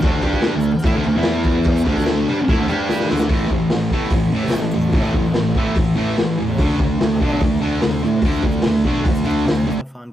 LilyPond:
<<
  \new Staff \with { instrumentName = "Distorted electric guitar" } { \clef bass \time 4/4 \key d \major \tempo 4 = 146 <d a d'>8 <g d' g'>8. <d a>8 r16 <a e'>16 <d a>16 <d a>16 <e b e'>4~ <e b e'>16~ | <e b e'>8 <d a d'>4 <g d'>16 r16 <a e'>16 <d a>16 <g d' g'>4 <d a d'>8 | <a, e a>8 <a, e>8 <a, e>8 <a, e a>8 <a, e>8 <a, e a>8 <a, e>8 <a, e>8 | <a, e a>8 <a, e>8 <a, e>8 <a, e a>8 <a, e>8 <a, e a>8 <a, e>8 <a, e>8 |
<d a d'>8 <d a>8 <d a>8 <d a d'>8 <d a>8 <d a d'>8 <d a>8 <d a>8 | <d a d'>8 <d a>8 <d a>8 <d a d'>8 <d a>8 <d a d'>8 <d a>8 <d a>8 | }
  \new Staff \with { instrumentName = "Fingered electric bass" } { \clef bass \time 4/4 \key d \major d,8 g,8. d,8 r16 a,16 d,16 d,16 e,4~ e,16~ | e,8 d,4 g,16 r16 a,16 d,16 g,4 d,8 | a,,8 a,,8 a,,8 g,,8 a,,8 a,,8 a,,8 e,8 | a,,8 a,,8 a,,8 g,,8 a,,8 a,,8 a,,8 e,8 |
d,8 d,8 d,8 b,,8 d,8 d,8 d,8 a,8 | d,8 d,8 d,8 b,,8 d,8 d,8 d,8 gis,,8 | }
  \new DrumStaff \with { instrumentName = "Drums" } \drummode { \time 4/4 <cymc bd>8 <cymc bd>16 bd16 <cymc sn>8 cymc8 <cymc bd>8 cymc8 <cymc sn>8 <cymc bd>8 | <cymc bd>8 <cymc bd>16 bd16 <cymc sn>8 cymc8 <cymc bd>8 cymc8 sn16 sn16 sn16 sn16 | <hho bd>8 bd8 <hho sn>8 bd8 <hho bd>4 <hho sn>4 | <hho bd>8 bd8 <hho sn>8 bd8 <hho bd>4 <hho sn>4 |
<hho bd>8 bd8 <hho sn>8 bd8 <hho bd>4 <hho sn>8 sn8 | <hho bd>8 bd8 <hho sn>8 bd8 <hho bd>4 <hho sn>4 | }
>>